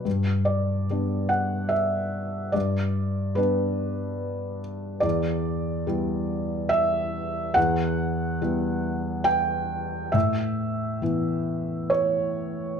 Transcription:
<<
  \new Staff \with { instrumentName = "Felt piano" } { \time 3/4 \key e \dorian \tempo 4 = 71 r8 d''4 fis''8 e''4 | d''4 b'4. r8 | d''2 e''4 | fis''2 g''4 |
e''2 cis''4 | }
  \new Staff \with { instrumentName = "Felt piano" } { \time 3/4 \key e \dorian g,4 <g b d'>2 | g,4 <g b d'>2 | e,4 <g b e'>2 | e,4 <g b e'>2 |
a,4 <e b e'>2 | }
>>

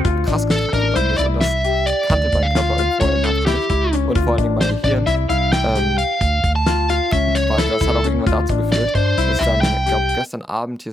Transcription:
<<
  \new Staff \with { instrumentName = "Lead electric guitar" } { \time 9/8 \key d \minor \tempo 4. = 88 r4 a'8 bes'8 c''8 d''8 e''4 d''8~ | d''8. f''4~ f''16 cis''8 a'8 g'4 r8 | r4 c''8 d''8 e''8 f''8 g''4 f''8~ | f''8. a''8. f''8 e''8 cis''8 a'4 r8 |
r4 d''8 c''4 e''8 g''4. | }
  \new Staff \with { instrumentName = "Grand piano" } { \time 9/8 \key d \minor f'8 d'4 d'8 e'8 e'4 g'4 | r4 f'8 f'8 cis'4 e'8 e'8 cis'8 | f'8 d'4 d'8 e'8 e'4 g'4 | r4 f'8 f'8 cis'4 e'8 e'8 cis'8 |
f'8 d'4 d'8 e'8 e'4 g'4 | }
  \new Staff \with { instrumentName = "Fretless electric bass" } { \clef bass \time 9/8 \key d \minor d,8 a,,4 a,,8 c,8 c,2 | d,8 d,4. cis,4. cis,4 | d,8 a,,4 a,,8 c,8 c,2 | d,8 d,4. cis,4. cis,4 |
d,8 a,,4 g,8 c,8 c,2 | }
  \new DrumStaff \with { instrumentName = "Drums" } \drummode { \time 9/8 <hh bd>8 <hh bd sn>8 <hh sn>8 <hh bd>8 hh8 hh8 <hh sn>8 hh8 hh8 | <hh bd>8 <hh bd>8 <hh sn>8 hh8 <hh bd>8 hh8 <hh sn>8 <hh bd>8 hh8 | <hh bd>8 <hh bd>8 <hh sn>8 <hh bd>8 <hh sn>8 hh8 <hh sn>8 <hh sn>8 hh8 | <hh bd>8 <hh bd>8 <hh sn>8 <hh sn>8 <hh bd>8 <hh sn>8 <hh sn>8 <hh bd>8 hh8 |
<hh bd>8 <hh bd>8 <hh sn>8 <hh bd>8 hh8 <hh sn>8 <hh sn>8 <hh sn>8 hh8 | }
>>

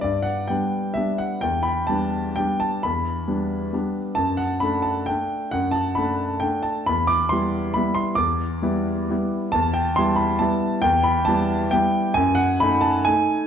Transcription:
<<
  \new Staff \with { instrumentName = "Grand piano" } { \time 3/4 \key e \minor \tempo 4 = 134 d''8 fis''8 g''4 e''8 fis''8 | g''8 b''8 a''4 g''8 a''8 | b''2~ b''8 r8 | a''8 fis''8 b''8 a''8 g''4 |
fis''8 a''8 b''4 g''8 a''8 | b''8 d'''8 c'''4 b''8 c'''8 | d'''2~ d'''8 r8 | a''8 g''8 c'''8 b''8 a''4 |
g''8 b''8 a''4 g''4 | gis''8 fis''8 b''8 a''8 gis''4 | }
  \new Staff \with { instrumentName = "Grand piano" } { \time 3/4 \key e \minor g,4 <g b d'>4 <g b d'>4 | e,4 <g b d'>4 <g b d'>4 | e,4 <g b d'>4 <g b d'>4 | fis,4 <a d'>4 <a d'>4 |
fis,4 <a d'>4 <a d'>4 | e,4 <g b e'>4 <g b e'>4 | e,4 <g b e'>4 <g b e'>4 | e,4 <g b e'>4 <g b e'>4 |
e,4 <g b e'>4 <g b e'>4 | fis,4 <a dis'>4 <a dis'>4 | }
>>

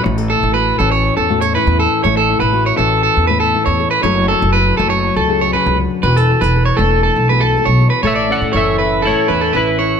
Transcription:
<<
  \new Staff \with { instrumentName = "Clean electric guitar" } { \time 4/4 \key a \major \tempo 4 = 120 r8 a'8 b'8 a'16 cis''8 a'8 cis''16 b'8 a'8 | cis''16 a'8 b'8 cis''16 a'8 a'8 b'16 a'8 cis''8 b'16 | cis''8 a'8 b'8 a'16 cis''8 a'8 cis''16 b'8 r8 | b'16 a'8 b'8 cis''16 a'8 a'8 b'16 a'8 cis''8 b'16 |
cis''16 d''8 r16 cis''8 b'8 a'8 b'16 a'16 b'8 cis''8 | }
  \new Staff \with { instrumentName = "Clean electric guitar" } { \time 4/4 \key a \major r1 | r1 | r1 | r1 |
<a' e''>8 <a' fis''>8 <a' e''>4 <e' cis''>4 <e' b'>4 | }
  \new Staff \with { instrumentName = "Nylon-string guitar" } { \time 4/4 \key a \major << { <a fis'>16 a'16 e'8 fis'8 cis'4 fis'16 a'16 e'8 a'8 | a'8 e'8 fis'8 cis'4 a'8 e'8 a'8 | <fis a e' a'>8 e'8 a'8 a4 gis'4. | fis'16 a'16 fis'16 a'16 a'8 d'4 a'8 a'8 a'8 |
a'8 cis'4 cis'4. cis'8 e'8 | } \\ { a,4. e4 a,4. | a,4. e4 a,4. | fis,4. fis4 cis8 cis8 d8 | e4. a4 b,4. |
a,4 e4 a,8 e4. | } >> }
  \new Staff \with { instrumentName = "Upright bass" } { \clef bass \time 4/4 \key a \major a,,8. a,,8. a,,8. e,4 e,8 r16 | a,,8. a,,8. a,,8. e,4 e,8 r16 | fis,,8. fis,,8. fis,,8. cis,4 cis,8 r16 | e,,8. e,,8. e,,8. b,,4 b,,8 r16 |
a,,8. a,16 fis,,4. e,8 a,,4 | }
>>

